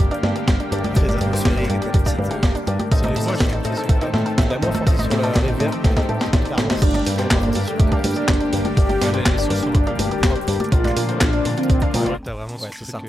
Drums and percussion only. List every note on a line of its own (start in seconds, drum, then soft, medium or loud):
0.11 closed hi-hat soft
0.23 snare medium
0.23 high conga medium
0.36 closed hi-hat soft
0.48 kick loud
0.48 snare loud
0.48 closed hi-hat medium
0.60 closed hi-hat soft
0.72 closed hi-hat medium
0.84 closed hi-hat soft
0.84 high conga medium
0.96 kick loud
0.96 closed hi-hat medium
1.09 closed hi-hat soft
1.09 high conga medium
1.21 closed hi-hat medium
1.33 closed hi-hat soft
1.45 kick loud
1.45 snare loud
1.45 closed hi-hat medium
1.58 closed hi-hat soft
1.70 closed hi-hat medium
1.82 closed hi-hat soft
1.94 kick loud
1.94 closed hi-hat medium
2.06 kick medium
2.06 closed hi-hat soft
2.19 high conga medium
2.31 closed hi-hat soft
2.43 kick loud
2.43 snare loud
2.43 closed hi-hat medium
2.55 closed hi-hat soft
2.67 closed hi-hat medium
2.79 closed hi-hat soft
2.79 high conga medium
2.92 kick loud
2.92 closed hi-hat medium
3.04 closed hi-hat soft
3.04 high conga medium
3.16 closed hi-hat medium
3.28 closed hi-hat soft
3.40 kick loud
3.40 snare loud
3.40 closed hi-hat medium
3.53 closed hi-hat soft
3.65 closed hi-hat medium
3.77 closed hi-hat soft
3.89 kick loud
3.89 closed hi-hat medium
4.01 closed hi-hat soft
4.14 snare medium
4.14 high conga medium
4.26 closed hi-hat soft
4.38 kick loud
4.38 snare loud
4.38 closed hi-hat medium
4.50 closed hi-hat soft
4.62 closed hi-hat medium
4.75 closed hi-hat soft
4.75 high conga medium
4.87 kick loud
4.87 closed hi-hat medium
4.99 closed hi-hat soft
4.99 high conga medium
5.11 snare medium
5.11 closed hi-hat medium
5.24 closed hi-hat soft
5.36 kick loud
5.36 snare loud
5.36 closed hi-hat loud
5.48 closed hi-hat soft
5.60 closed hi-hat medium
5.72 closed hi-hat soft
5.84 kick loud
5.84 snare medium
5.84 closed hi-hat medium
5.97 kick medium
5.97 snare medium
5.97 closed hi-hat soft
6.09 closed hi-hat soft
6.09 high conga medium
6.21 snare medium
6.21 closed hi-hat soft
6.33 kick loud
6.33 snare medium
6.33 closed hi-hat medium
6.45 closed hi-hat soft
6.58 snare loud
6.58 closed hi-hat medium
6.70 snare medium
6.70 closed hi-hat soft
6.70 high conga medium
6.82 kick loud
6.82 closed hi-hat medium
6.82 crash loud
6.94 closed hi-hat soft
6.94 high conga medium
7.06 open hi-hat loud
7.19 closed hi-hat soft
7.31 kick loud
7.31 snare loud
7.31 clap loud
7.31 closed hi-hat medium
7.43 closed hi-hat soft
7.55 open hi-hat medium
7.67 closed hi-hat soft
7.80 kick loud
7.80 closed hi-hat loud
7.92 kick medium
7.92 closed hi-hat soft
8.04 open hi-hat loud
8.04 high conga medium
8.16 closed hi-hat soft
8.28 kick loud
8.28 snare loud
8.28 clap loud
8.28 closed hi-hat medium
8.40 closed hi-hat soft
8.53 open hi-hat medium
8.65 closed hi-hat soft
8.65 high conga medium
8.77 kick loud
8.77 closed hi-hat medium
8.89 closed hi-hat soft
8.89 high conga medium
9.01 snare medium
9.01 open hi-hat loud
9.14 closed hi-hat soft
9.26 kick loud
9.26 snare loud
9.26 clap loud
9.26 closed hi-hat medium
9.38 closed hi-hat soft
9.50 open hi-hat medium
9.63 closed hi-hat soft
9.75 kick loud
9.75 closed hi-hat medium
9.87 closed hi-hat soft
9.99 open hi-hat loud
9.99 high conga medium
10.11 closed hi-hat soft
10.23 kick loud
10.23 snare loud
10.23 clap loud
10.23 closed hi-hat medium
10.36 closed hi-hat soft
10.48 open hi-hat medium
10.60 closed hi-hat soft
10.60 high conga medium
10.72 kick loud
10.72 closed hi-hat medium
10.84 closed hi-hat soft
10.84 high conga medium
10.97 open hi-hat loud
11.09 closed hi-hat soft
11.21 kick loud
11.21 snare loud
11.21 clap loud
11.21 closed hi-hat medium
11.33 closed hi-hat soft
11.45 open hi-hat medium
11.58 closed hi-hat soft
11.70 kick loud
11.70 closed hi-hat medium
11.82 kick medium
11.82 closed hi-hat soft
11.94 open hi-hat loud
11.94 high conga medium
12.06 closed hi-hat soft